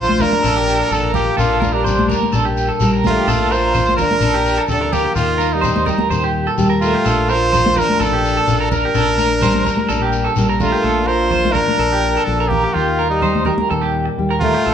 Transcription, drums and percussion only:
0.09 high conga medium
0.20 low conga medium
0.20 shekere medium
0.32 high conga medium
0.44 shekere medium
0.67 shekere medium
0.91 shekere medium
1.14 low conga medium
1.14 shekere medium
1.39 shekere medium
1.62 high conga medium
1.62 low conga medium
1.62 shekere medium
1.85 low conga medium
1.85 shekere medium
1.99 high conga medium
2.10 low conga medium
2.10 shekere medium
2.23 high conga medium
2.33 shekere medium
2.57 shekere medium
2.80 shekere medium
3.04 high conga medium
3.04 low conga medium
3.04 shekere medium
3.28 shekere medium
3.52 shekere medium
3.74 low conga medium
3.74 shekere medium
3.89 high conga medium
3.98 low conga medium
3.98 shekere medium
4.11 high conga medium
4.21 shekere medium
4.46 shekere medium
4.69 shekere medium
4.92 low conga medium
4.92 shekere medium
5.16 shekere medium
5.40 shekere medium
5.64 low conga medium
5.64 shekere medium
5.76 high conga medium
5.86 low conga medium
5.86 shekere medium
5.98 high conga medium
6.11 shekere medium
6.58 shekere medium
6.82 shekere medium
7.05 shekere medium
7.29 shekere medium
7.53 low conga medium
7.53 shekere medium
7.66 high conga medium
7.76 low conga medium
7.76 shekere medium
7.90 high conga medium
8.01 shekere medium
8.25 shekere medium
8.48 shekere medium
8.72 low conga medium
8.72 shekere medium
8.94 shekere medium
9.18 high conga soft
9.18 shekere medium
9.41 low conga medium
9.41 shekere medium
9.54 high conga medium
9.65 low conga medium
9.65 shekere medium
9.77 high conga medium
9.89 shekere medium
10.12 shekere medium
10.36 shekere medium
10.60 low conga medium
10.60 shekere medium
11.31 low conga medium
11.45 high conga medium
11.55 low conga medium
11.68 high conga medium
12.51 low conga medium
13.22 low conga medium
13.35 high conga medium
13.45 low conga medium
13.58 high conga medium
14.41 low conga medium

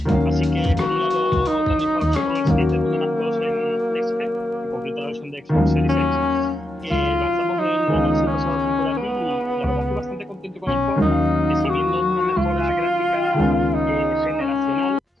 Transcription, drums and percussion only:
0.09 kick loud
0.09 closed hi-hat medium
0.43 closed hi-hat medium
0.64 kick medium
0.64 closed hi-hat soft
0.77 cross-stick loud
0.77 closed hi-hat medium
1.10 closed hi-hat medium
1.32 kick medium
1.32 closed hi-hat soft
1.45 closed hi-hat medium
1.66 kick medium
1.79 closed hi-hat medium
2.01 closed hi-hat soft
2.13 cross-stick loud
2.13 closed hi-hat medium
2.35 closed hi-hat soft
2.47 kick loud
2.47 closed hi-hat medium
2.69 closed hi-hat soft

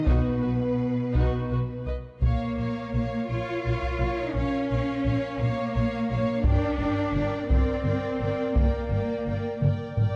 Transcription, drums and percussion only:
0.07 taiko medium
1.15 taiko medium
2.22 taiko medium
3.82 taiko soft
6.44 taiko medium
7.50 taiko medium
8.56 taiko medium
9.62 taiko mid medium
9.97 taiko low-mid medium

